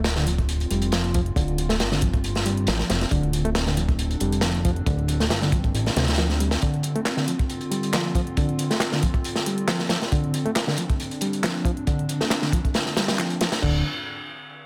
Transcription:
Already playing: analog synth bass D1, ambient pad D3 C4 F4
0.04 snare, closed hi-hat
0.16 reed electric piano D3, snare, closed hi-hat
0.27 reed electric piano F3, closed hi-hat
0.38 kick, closed hi-hat
0.49 closed hi-hat
0.60 closed hi-hat
0.71 analog synth bass F1, reed electric piano G3, closed hi-hat
0.82 closed hi-hat
0.92 reed electric piano F3, snare, closed hi-hat
1.04 closed hi-hat
1.14 reed electric piano F3, kick, closed hi-hat
1.26 closed hi-hat
1.36 analog synth bass D1, reed electric piano D3, kick, closed hi-hat
1.48 closed hi-hat
1.58 closed hi-hat
1.69 reed electric piano A3, snare, closed hi-hat
1.80 analog synth bass G1, snare, closed hi-hat
1.92 reed electric piano D3, snare, closed hi-hat
2.01 reed electric piano F3, kick, closed hi-hat
2.14 kick, closed hi-hat
2.24 closed hi-hat
2.35 snare, closed hi-hat
2.46 reed electric piano G3, closed hi-hat
2.57 closed hi-hat
2.67 analog synth bass A1, reed electric piano F3, snare, closed hi-hat
2.79 snare, closed hi-hat
2.89 analog synth bass F1, reed electric piano F3, snare, closed hi-hat
3.01 snare, closed hi-hat
3.11 analog synth bass D1, reed electric piano D3, ambient pad D4, kick, closed hi-hat
3.23 closed hi-hat
3.33 closed hi-hat
3.45 reed electric piano A3, closed hi-hat
3.55 snare, closed hi-hat
3.67 reed electric piano D3, snare, closed hi-hat
3.77 reed electric piano F3, closed hi-hat
3.89 kick, closed hi-hat
3.99 closed hi-hat
4.11 closed hi-hat
4.20 analog synth bass F1, reed electric piano G3, closed hi-hat
4.32 closed hi-hat
4.41 reed electric piano F3, snare, closed hi-hat
4.54 closed hi-hat
4.65 reed electric piano F3, kick, closed hi-hat
4.76 closed hi-hat
4.86 analog synth bass D1, reed electric piano D3, kick, closed hi-hat
4.99 closed hi-hat
5.08 closed hi-hat
5.20 reed electric piano A3, snare, closed hi-hat
5.30 analog synth bass G1, snare, closed hi-hat
5.42 reed electric piano D3, snare, closed hi-hat
5.52 reed electric piano F3, kick, closed hi-hat
5.64 kick, closed hi-hat
5.74 analog synth bass A1, closed hi-hat
5.86 snare, closed hi-hat
5.96 analog synth bass D2, reed electric piano C3, snare, closed hi-hat
6.02 snare, closed hi-hat
6.08 snare, closed hi-hat
6.13 snare, closed hi-hat
6.18 reed electric piano F3, snare, closed hi-hat
6.30 snare, closed hi-hat
6.40 reed electric piano G3, closed hi-hat
6.51 snare, closed hi-hat
6.62 reed electric piano D3, ambient pad F4, kick, closed hi-hat
6.74 closed hi-hat
6.83 closed hi-hat
6.96 reed electric piano A3, closed hi-hat
7.05 snare, clap, closed hi-hat
7.17 reed electric piano D3, snare, closed hi-hat
7.28 reed electric piano F3, closed hi-hat
7.39 kick, closed hi-hat
7.49 closed hi-hat
7.61 closed hi-hat
7.71 reed electric piano G3, closed hi-hat
7.83 closed hi-hat
7.93 reed electric piano F3, snare, clap, closed hi-hat
8.05 closed hi-hat
8.15 reed electric piano F3, kick, closed hi-hat
8.27 closed hi-hat
8.37 reed electric piano D3, kick, closed hi-hat
8.49 closed hi-hat
8.59 closed hi-hat
8.71 reed electric piano A3, snare, closed hi-hat
8.80 snare, clap, closed hi-hat
8.92 reed electric piano D3, snare, closed hi-hat
9.03 reed electric piano F3, kick, closed hi-hat
9.14 kick, closed hi-hat
9.24 closed hi-hat
9.36 snare, closed hi-hat
9.46 reed electric piano G3, closed hi-hat
9.58 closed hi-hat
9.68 reed electric piano F3, snare, clap, closed hi-hat
9.80 snare, closed hi-hat
9.89 reed electric piano F3, snare, closed hi-hat
10.02 snare, closed hi-hat
10.12 reed electric piano D3, ambient pad D4, kick, closed hi-hat
10.24 closed hi-hat
10.34 closed hi-hat
10.46 reed electric piano A3, closed hi-hat
10.55 snare, clap, closed hi-hat
10.67 reed electric piano D3, snare, closed hi-hat
10.77 reed electric piano F3, closed hi-hat
10.90 kick, closed hi-hat
11.00 closed hi-hat
11.11 closed hi-hat
11.21 reed electric piano G3, closed hi-hat
11.33 closed hi-hat
11.43 reed electric piano F3, snare, clap, closed hi-hat
11.55 closed hi-hat
11.65 reed electric piano F3, kick, closed hi-hat
11.77 closed hi-hat
11.87 reed electric piano D3, kick, closed hi-hat
11.99 closed hi-hat
12.09 closed hi-hat
12.21 reed electric piano A3, snare, closed hi-hat
12.30 snare, clap, closed hi-hat
12.42 reed electric piano D3, snare, closed hi-hat
12.52 reed electric piano F3, kick, closed hi-hat
12.65 kick, closed hi-hat
12.74 snare, closed hi-hat
12.86 snare, closed hi-hat
12.97 reed electric piano G3, snare, closed hi-hat
13.08 snare, closed hi-hat
13.19 reed electric piano F3, snare, clap, closed hi-hat
13.30 closed hi-hat
13.41 reed electric piano F3, snare, closed hi-hat
13.52 snare, closed hi-hat
13.62 analog synth bass D1, reed electric piano D3, kick, crash

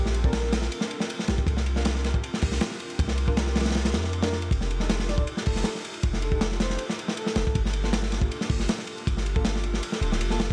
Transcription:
Already playing: 808-style bass A#1, analog synth pad C4 D4 F4 A4 A#4, soft synth lead G4
0.06 snare
0.14 ride
0.24 synth stab C4 D4 A4, soft synth lead A#4, kick
0.33 snare, ride
0.43 snare
0.53 snare, ride
0.62 snare
0.72 ride
0.81 snare
0.91 ride
1.00 snare
1.10 ride
1.19 snare
1.28 808-style bass A#1, soft synth lead G4, snare, ride
1.38 soft synth lead G4, kick
1.47 808-style bass C2, analog synth pad C4 D4 F4 G4 A#4, kick, ride
1.57 snare
1.66 ride
1.76 synth stab D4 F4 A#4, snare
1.85 snare, ride
1.95 snare
2.04 snare, ride
2.14 kick
2.24 ride
2.34 snare
2.42 808-style bass C2, kick, open hi-hat
2.52 snare
2.61 snare, ride
2.71 snare
2.80 ride
2.90 ride
2.99 808-style bass C2, analog synth pad C4 D4 F4 G4 A#4, kick, ride
3.08 snare
3.18 ride
3.28 synth stab D4 F4 A#4, kick
3.37 snare, ride
3.46 snare
3.56 snare, ride
3.60 snare, ride
3.65 snare, ride
3.70 snare, ride
3.75 snare, ride
3.85 snare, ride
3.94 808-style bass F2, snare, ride
4.04 snare
4.13 ride
4.23 synth stab D4 F4 A#4, snare, ride
4.32 snare
4.42 ride
4.51 808-style bass F1, analog synth pad D4 D#4 F4 G4 A4, kick, ride
4.61 snare
4.71 ride
4.80 synth stab D4 D#4 G4 A4, snare
4.89 snare, ride
4.99 snare
5.08 soft synth lead D5, snare, ride
5.18 soft synth lead D5, kick
5.27 ride
5.37 snare
5.46 808-style bass F1, soft synth lead A4, kick, open hi-hat
5.56 snare
5.64 snare, ride
5.75 snare
5.85 ride
5.94 ride
6.03 808-style bass F1, analog synth pad D4 D#4 F4 G4 A4, kick, ride
6.13 snare
6.22 soft synth lead A4, ride
6.32 synth stab D4 D#4 G4 A4, kick
6.41 snare, ride
6.52 snare
6.60 soft synth lead C5, snare, ride
6.70 snare
6.78 ride
6.89 snare
6.99 ride
7.08 snare
7.17 soft synth lead A4, ride
7.26 snare
7.36 808-style bass F1, snare, ride
7.47 kick
7.55 808-style bass G1, analog synth pad A#3 D4 F4 G4 A4, kick, ride
7.65 snare
7.73 ride
7.84 synth stab A#3 F4 A4, snare
7.93 snare, ride
8.03 snare
8.12 snare, ride
8.21 kick
8.31 ride
8.41 snare
8.50 808-style bass G1, kick, open hi-hat
8.60 snare
8.69 snare, ride
8.78 snare
8.87 ride
8.98 ride
9.07 808-style bass G1, analog synth pad A#3 D4 F4 G4 A4, kick, ride
9.17 snare
9.26 ride
9.36 synth stab A#3 F4 A4, kick
9.45 snare, ride
9.56 snare
9.63 ride
9.74 snare
9.83 ride
9.92 snare
10.01 808-style bass D1, ride
10.12 snare
10.20 808-style bass F1, ride
10.30 synth stab A#3 F4 A4, snare
10.40 snare, ride

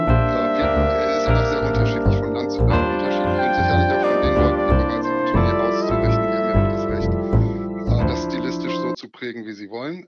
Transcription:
Already playing: flugelhorn E5
0.06 double bass A#1, tonewheel organ G3 A#3 D4, tine electric piano A#3 D4 G4 C5
0.60 double bass D2, tine electric piano A#3 D4 G4 A#4
0.74 double bass D2
1.27 double bass A#1, tine electric piano A#3 D4 G4 A#4
1.61 double bass A1
1.73 double bass A1
2.06 double bass G1
2.60 double bass A#1
2.70 double bass D#2, tonewheel organ F3 D5, tine electric piano G3 D4 F4 C5
3.03 horn section C4 D4 F4
3.24 double bass F2, tine electric piano G3 D4 F4 C5
3.39 flugelhorn G5
3.59 double bass F2
3.70 double bass F2
3.90 tine electric piano G3 D4 F4 G4
4.02 horn section A#3 C4 D#4, flugelhorn D5
4.24 double bass D2
4.35 double bass D2, tine electric piano G3 D4 F4 G4, horn section G3 A#3 D4
4.58 flugelhorn D5
4.68 double bass C2, tonewheel organ C3 A#3 E4, tine electric piano A#3 D4 E4 C5
5.03 flugelhorn C5
5.34 double bass F1, tonewheel organ F3 G4 A4 E5, tine electric piano G3 E4 F4 A4, flugelhorn D5
5.82 flugelhorn D#5
5.88 double bass A1, tine electric piano G3 E4 F4 A4, flugelhorn E5
6.01 double bass A1
6.53 double bass G1, tine electric piano G3 E4 F4 A4
6.89 double bass F1
7.01 double bass F1
7.34 double bass A1
7.88 double bass A1
7.98 double bass D2, tine electric piano E3 D4 E4 C5
8.04 tine electric piano F3
8.67 flugelhorn C5

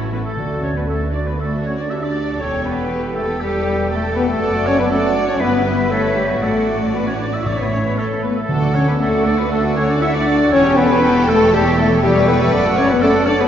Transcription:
Already playing: double bass section A1, french horn section E3, viola section C#4 E4, cello section F#4
0.10 french horn section A3 B3, oboe B4, violin section B4
0.23 french horn section A3, violin section A4, oboe A4
0.37 cello section D2, double bass section D2, timpani D3, viola section F#4, clarinet F#4, flute D5
0.61 french horn section C#4, oboe C#5, violin section C#5
0.75 french horn section B3, violin section B4, oboe B4
0.86 french horn section A3, viola section F#4, clarinet F#4, violin section A4, oboe A4, flute D5
1.13 french horn section D4, violin section D5, oboe D5
1.26 french horn section B3, violin section B4, oboe B4
1.39 french horn section A3, viola section F#4, clarinet F#4, violin section F#4 A4, oboe A4, flute D5
1.64 french horn section C#4, violin section C#5, oboe C#5
1.78 french horn section D4, violin section D5, oboe D5
1.89 french horn section E4, clarinet G4, violin section A4 E5, oboe E5
2.02 french horn section D4, violin section D5, oboe D5
2.39 double bass section E1, cello section E2, french horn section C#4, viola section G4 A4, clarinet A4, violin section C#5, oboe C#5, flute G5
2.64 french horn section B3, oboe B4, violin section B4
2.91 violin section G4
3.15 french horn section A3, oboe A4, violin section A4 B4
3.40 french horn section G3, oboe G4, violin section G4, viola section G4 A4, clarinet A4, flute G5
3.90 french horn section A3, viola section G4 A4, oboe A4, clarinet A4, violin section A4, flute G5
4.15 french horn section B3, oboe B4, violin section B4
4.28 french horn section A3, violin section A4, oboe A4
4.40 double bass section F#1, cello section F#2, viola section F#4 D5, clarinet D5, flute F#5
4.66 french horn section C#4, oboe C#5, violin section C#5
4.78 french horn section B3, violin section B4, oboe B4
4.90 french horn section A3, viola section F#4 D5, oboe A4, violin section A4, clarinet D5, flute F#5
5.15 french horn section D4, violin section D5, oboe D5
5.28 french horn section C#4, violin section C#5, oboe C#5
5.39 double bass section G1, cello section G2, french horn section B3, viola section E4 B4, violin section G4 B4, clarinet B4, oboe B4, flute E5
5.65 french horn section B3, violin section B4, oboe B4
5.90 french horn section A3, violin section A4 B4, oboe A4, clarinet C#5
6.16 french horn section G3, oboe G4, violin section G4
6.29 french horn section F#3, oboe F#4, violin section F#4
6.41 double bass section A1, cello section A2, french horn section A3, violin section F#4 A4, viola section F#4 D5, oboe A4, clarinet D5, flute F#5
6.94 french horn section B3, oboe B4, violin section B4
7.07 french horn section C#4, oboe C#5, violin section C#5
7.19 french horn section D4, oboe D5, violin section D5
7.33 french horn section E4, oboe E5, violin section E5
7.46 double bass section A1, cello section A2, timpani A2, french horn section D4, viola section E4 C#5, clarinet C#5, violin section D5, oboe D5, flute E5
7.59 french horn section B3, violin section B4, oboe B4
7.72 french horn section C#4, oboe C#5, violin section C#5
7.85 french horn section B3, violin section B4, oboe B4
7.97 french horn section A3, viola section E4 C#5, violin section A4, oboe A4, clarinet C#5, flute E5
8.22 french horn section B3, oboe B4, violin section B4
8.36 french horn section A3, oboe A4, violin section A4
8.49 cello section D2, double bass section D2, timpani D3, viola section D4 A4, violin section A4, clarinet A4, flute F#5
8.61 viola section F#4 D5
8.74 french horn section C#4, viola section D4 A4, oboe C#5, violin section C#5
8.86 french horn section B3, viola section F#4 D5, oboe B4, violin section B4
9.00 french horn section A3, viola section D4 A4, violin section F#4 A4, oboe A4, clarinet A4, flute F#5
9.13 viola section F#4 D5
9.25 french horn section D4, viola section D4 A4, oboe D5, violin section D5
9.38 french horn section B3, viola section F#4 D5, oboe B4, violin section B4
9.50 french horn section A3, viola section D4 A4, oboe A4, clarinet A4, violin section A4, flute F#5
9.65 viola section F#4 D5
9.76 french horn section C#4, viola section D4 A4, oboe C#5, violin section C#5
9.89 french horn section D4, viola section F#4 D5, oboe D5, violin section D5
10.01 viola section D4 A4, french horn section E4, oboe E5, violin section E5
10.14 french horn section D4, viola section F#4 D5, oboe D5, violin section D5
10.28 viola section D4 A4
10.41 viola section F#4 D5
10.52 double bass section E1, cello section E2, french horn section C#4, viola section E4 A4, clarinet A4, violin section A4 C#5, oboe C#5, flute G5
10.65 viola section G4 C#5
10.77 french horn section B3, viola section E4 A4, oboe B4, violin section B4
10.90 viola section G4 C#5
11.02 viola section E4 A4
11.16 viola section G4 C#5
11.28 french horn section A3, viola section E4 A4, violin section A4, oboe A4
11.40 viola section G4 C#5
11.53 french horn section G3, viola section E4 A4, violin section G4, oboe G4, clarinet A4, flute G5
11.65 viola section G4 C#5
11.77 french horn section A3, viola section E4 A4, oboe A4, violin section A4
11.90 viola section G4 C#5
12.00 french horn section G3, viola section E4 A4, violin section G4 B4, oboe G4, clarinet A4, flute G5
12.14 viola section G4 C#5
12.27 french horn section B3, viola section E4 A4, violin section B4, oboe B4
12.39 french horn section A3, viola section G4 C#5, violin section A4, oboe A4
12.52 double bass section F#1, cello section F#2, viola section A4 D5, clarinet D5, flute F#5
12.64 viola section F#4 F#5
12.76 french horn section C#4, viola section A4 D5, oboe C#5, violin section C#5
12.89 french horn section B3, viola section F#4 F#5, violin section B4, oboe B4
13.01 french horn section A3, violin section A4, viola section A4 D5, oboe A4, clarinet D5, flute F#5
13.14 viola section F#4 F#5
13.26 french horn section D4, viola section A4 D5, clarinet C#5, violin section D5, oboe D5
13.40 french horn section B3, viola section F#4 F#5, oboe B4, violin section B4

